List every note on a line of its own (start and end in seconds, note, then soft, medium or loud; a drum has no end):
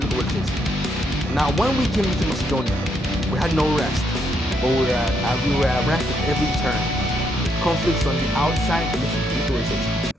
0.02 0.11 B0 medium
0.02 0.11 B1 medium
0.02 0.12 F#2 medium
0.02 kick medium
0.11 0.20 C1 loud
0.11 0.20 C2 medium
0.11 0.20 G2 loud
0.11 kick loud
0.11 china medium
0.21 0.29 B0 medium
0.21 0.30 B1 medium
0.21 0.30 F#2 medium
0.21 kick medium
0.30 0.46 B0 medium
0.30 0.45 B1 medium
0.30 0.45 F#2 medium
0.30 kick medium
0.47 0.56 F#1 loud
0.47 0.57 F#2 medium
0.47 0.57 C#3 loud
0.47 kick loud
0.47 china medium
0.57 0.66 B0 medium
0.57 0.67 B1 medium
0.57 0.67 F#2 medium
0.57 kick medium
0.66 0.83 G1 loud
0.66 0.85 G2 loud
0.66 0.85 D3 loud
0.66 0.85 G3 loud
0.66 kick medium
0.84 1.02 B0 loud
0.84 1.03 B1 loud
0.84 1.03 F#2 loud
0.84 1.04 B2 loud
0.84 snare loud
0.84 china medium
1.03 1.12 F#1 loud
1.03 1.12 F#2 loud
1.03 1.12 C#3 loud
1.03 kick loud
1.12 1.21 G1 loud
1.12 1.21 G2 medium
1.12 1.21 D3 loud
1.12 kick medium
1.21 1.38 B0 medium
1.21 1.37 B1 medium
1.21 1.37 F#2 medium
1.21 kick medium
1.21 china medium
1.39 1.48 F1 loud
1.39 1.48 F2 loud
1.39 1.49 C3 loud
1.39 kick loud
1.49 1.57 B0 medium
1.49 1.58 B1 medium
1.49 1.58 F#2 medium
1.49 kick loud
1.57 1.84 B0 medium
1.57 1.86 B1 loud
1.57 1.86 F#2 medium
1.57 1.86 B2 loud
1.57 4.49 F#3 medium
1.57 4.49 D4 medium
1.57 4.49 B4 medium
1.57 4.49 D5 medium
1.57 kick loud
1.57 china medium
1.85 1.94 B0 medium
1.85 1.94 B1 medium
1.85 1.94 F#2 medium
1.85 kick loud
1.94 2.03 B0 medium
1.94 2.03 B1 medium
1.94 2.04 F#2 medium
1.94 kick loud
1.94 china medium
2.04 2.12 D1 loud
2.04 2.12 D2 loud
2.04 2.13 A2 loud
2.04 kick loud
2.13 2.22 B0 medium
2.13 2.22 B1 medium
2.13 2.22 F#2 medium
2.13 kick medium
2.22 2.31 G1 loud
2.22 2.31 G2 loud
2.22 2.31 D3 loud
2.22 kick medium
2.31 2.40 B0 medium
2.31 2.40 B1 medium
2.31 2.41 F#2 medium
2.31 snare loud
2.31 china medium
2.40 2.49 E1 loud
2.40 2.49 E2 loud
2.40 2.49 B2 loud
2.40 kick loud
2.50 2.58 B0 medium
2.50 2.58 B1 medium
2.50 2.59 F#2 medium
2.50 kick medium
2.59 muted distorted electric guitar stroke medium
2.59 muted picked electric bass stroke soft
2.68 2.85 B0 medium
2.68 2.83 B1 medium
2.68 2.83 F#2 medium
2.68 kick medium
2.68 china medium
2.86 2.95 B0 loud
2.86 2.95 B1 loud
2.86 2.96 F#2 loud
2.86 kick loud
2.95 3.04 B0 medium
2.95 3.06 B1 medium
2.95 3.06 F#2 medium
2.95 kick medium
3.05 3.13 C1 loud
3.05 3.14 C2 loud
3.05 3.15 G2 loud
3.05 kick loud
3.05 china medium
3.14 3.23 B0 medium
3.14 3.23 B1 medium
3.14 3.24 F#2 medium
3.14 kick medium
3.23 3.40 B0 medium
3.23 3.39 B1 medium
3.23 3.39 F#2 medium
3.23 kick medium
3.42 3.50 F#1 loud
3.42 3.51 F#2 medium
3.42 3.51 C#3 medium
3.42 kick loud
3.42 china medium
3.51 3.60 B0 medium
3.51 3.60 B1 medium
3.51 3.61 F#2 medium
3.51 kick medium
3.60 3.77 G1 loud
3.60 3.78 G2 loud
3.60 3.78 D3 loud
3.60 3.79 G3 loud
3.60 kick medium
3.78 3.96 C1 medium
3.78 3.97 C2 loud
3.78 3.97 G2 medium
3.78 3.97 C3 loud
3.78 snare loud
3.78 china medium
3.97 4.14 A1 loud
3.97 4.15 A2 medium
3.97 4.15 E3 loud
3.97 4.16 A3 loud
3.97 kick loud
4.15 4.33 F1 loud
4.15 4.34 F2 loud
4.15 4.34 C3 loud
4.15 4.34 F3 loud
4.15 snare medium
4.33 4.51 B0 medium
4.33 4.52 B1 medium
4.33 4.52 F#2 loud
4.33 4.53 B2 loud
4.33 floor tom medium
4.52 4.65 B0 medium
4.52 4.70 B1 medium
4.52 4.70 F#2 medium
4.52 4.70 B2 loud
4.52 5.07 F#3 loud
4.52 5.06 D4 loud
4.52 4.87 B4 medium
4.52 4.90 E5 loud
4.52 kick loud
4.52 crash medium
4.71 4.83 B0 medium
4.71 4.80 B1 medium
4.71 4.80 F#2 medium
4.81 4.89 B1 medium
4.81 4.90 F#2 medium
4.88 5.02 B0 loud
4.88 5.06 B1 medium
4.88 5.07 F#2 medium
4.88 5.23 B4 medium
4.88 5.22 D5 medium
4.88 crash medium
5.06 5.20 B0 loud
5.06 5.18 B1 medium
5.06 5.17 F#2 loud
5.06 5.98 B2 medium
5.06 5.98 F#3 medium
5.06 5.98 D4 medium
5.06 kick medium
5.18 5.27 B1 medium
5.18 5.27 F#2 medium
5.25 5.39 A1 loud
5.25 5.44 B1 loud
5.25 5.44 F#2 medium
5.25 5.45 B2 loud
5.25 5.51 B4 medium
5.25 5.55 D5 medium
5.25 crash medium
5.45 5.57 B0 loud
5.45 5.55 B1 medium
5.45 5.54 F#2 medium
5.52 5.63 F#2 loud
5.52 5.78 D5 loud
5.52 5.82 F#5 loud
5.56 5.63 B1 medium
5.63 5.76 B0 loud
5.63 5.80 B1 loud
5.63 5.81 F#2 loud
5.63 5.81 B2 loud
5.63 kick medium
5.63 crash medium
5.79 5.94 B1 medium
5.79 5.91 B1 medium
5.79 5.91 F#2 medium
5.79 5.96 B4 medium
5.79 5.98 D5 medium
5.92 5.98 B1 medium
5.92 5.98 F#2 medium
5.97 6.12 B0 loud
5.97 6.16 B1 medium
5.97 6.16 F#2 loud
5.97 6.17 B2 loud
5.97 6.52 F#3 loud
5.97 6.51 D4 loud
5.97 6.14 B4 medium
5.97 6.16 E5 loud
5.97 snare loud
5.97 crash medium
6.14 6.30 B0 medium
6.14 6.26 B1 medium
6.14 6.25 F#2 medium
6.14 6.32 D5 medium
6.19 6.37 F#5 loud
6.27 6.35 B1 medium
6.27 6.35 F#2 medium
6.33 6.49 B0 loud
6.33 6.53 B1 medium
6.33 6.53 F#2 medium
6.33 7.22 D5 medium
6.33 crash medium
6.38 7.25 F#5 loud
6.52 6.67 B0 loud
6.52 6.63 B1 medium
6.52 6.63 F#2 medium
6.52 7.45 B2 medium
6.52 7.45 F#3 medium
6.52 7.44 D4 medium
6.52 kick medium
6.64 6.72 B1 medium
6.64 6.73 F#2 loud
6.72 6.86 A1 loud
6.72 6.90 B1 loud
6.72 6.89 F#2 loud
6.72 6.91 B2 loud
6.72 crash medium
6.91 7.04 B0 medium
6.91 6.99 B1 medium
6.91 6.99 F#2 loud
7.00 7.08 B1 medium
7.00 7.08 F#2 medium
7.09 7.23 B0 loud
7.09 7.27 B1 medium
7.09 7.26 F#2 loud
7.09 7.27 B2 loud
7.09 crash medium
7.28 7.36 B1 medium
7.28 7.42 B1 medium
7.28 7.36 F#2 medium
7.37 7.46 B1 medium
7.37 7.46 F#2 medium
7.45 7.59 A1 loud
7.45 7.64 A2 loud
7.45 7.63 E3 loud
7.45 7.64 A3 loud
7.45 8.01 C#4 loud
7.45 8.01 E4 loud
7.45 8.00 A4 loud
7.45 7.80 C#5 medium
7.45 7.81 E5 loud
7.45 kick loud
7.45 crash medium
7.65 7.78 A1 loud
7.65 7.73 A2 medium
7.65 7.73 E3 medium
7.74 7.82 A2 medium
7.74 7.83 E3 medium
7.82 7.96 A1 loud
7.82 8.00 A2 medium
7.82 8.00 E3 medium
7.82 8.17 A4 medium
7.82 8.17 D5 medium
7.82 crash medium
8.00 8.14 A1 loud
8.00 8.11 A2 medium
8.00 8.10 E3 medium
8.00 8.92 A3 medium
8.00 8.92 C#4 medium
8.00 8.92 E4 medium
8.00 8.92 A4 loud
8.00 kick medium
8.12 8.19 A2 medium
8.12 8.20 E3 medium
8.18 8.32 G1 loud
8.18 8.38 A2 loud
8.18 8.37 E3 loud
8.18 8.38 A3 loud
8.18 8.46 A4 medium
8.18 8.45 D5 loud
8.18 crash medium
8.39 8.51 A1 loud
8.39 8.48 A2 medium
8.39 8.47 E3 medium
8.46 8.56 A2 medium
8.46 8.57 E3 medium
8.46 8.73 D5 loud
8.46 8.73 F#5 loud
8.56 8.69 A1 loud
8.56 8.74 A2 loud
8.56 8.75 E3 loud
8.56 8.75 A3 loud
8.56 kick medium
8.56 crash medium
8.74 8.88 A1 medium
8.74 8.84 A2 medium
8.74 8.84 E3 medium
8.74 8.93 D5 medium
8.74 8.94 F#5 loud
8.85 8.93 A2 medium
8.85 8.94 E3 medium
8.93 9.07 A1 loud
8.93 9.11 A2 medium
8.93 9.12 E3 loud
8.93 9.12 A3 loud
8.93 9.48 C#4 loud
8.93 9.47 E4 loud
8.93 9.47 A4 loud
8.93 9.12 C#5 medium
8.93 9.13 E5 loud
8.93 snare loud
8.93 crash medium
9.11 9.25 A1 medium
9.11 9.21 A2 medium
9.11 9.21 E3 medium
9.11 9.27 A4 medium
9.11 9.32 C#5 medium
9.22 9.30 A2 medium
9.22 9.30 E3 medium
9.28 9.44 A1 loud
9.28 9.47 A2 medium
9.28 9.47 E3 medium
9.28 9.46 A4 medium
9.28 crash medium
9.33 9.49 D5 medium
9.48 9.61 A1 loud
9.48 9.58 A2 medium
9.48 9.58 E3 medium
9.48 10.11 A3 medium
9.48 10.11 C#4 medium
9.48 10.11 E4 medium
9.48 10.11 A4 medium
9.48 10.11 C#5 medium
9.48 10.11 E5 loud
9.48 kick medium
9.59 9.68 A2 medium
9.59 9.68 E3 loud
9.66 9.80 G1 medium
9.66 9.85 A2 loud
9.66 9.85 E3 loud
9.66 9.85 A3 loud
9.66 crash medium
9.86 9.98 A1 medium
9.86 9.96 A2 medium
9.86 9.95 E3 medium
9.96 10.04 A2 medium
9.96 10.04 E3 medium
10.04 10.11 A1 loud
10.04 10.11 A2 loud
10.04 10.11 E3 medium
10.04 10.11 A3 loud
10.04 snare medium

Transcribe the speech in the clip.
Look at what it says. Now when we came into Macedonia, we had no rest, but we were at we were at rest at every turn. Conflicts on the outside, but listen, look at what it says.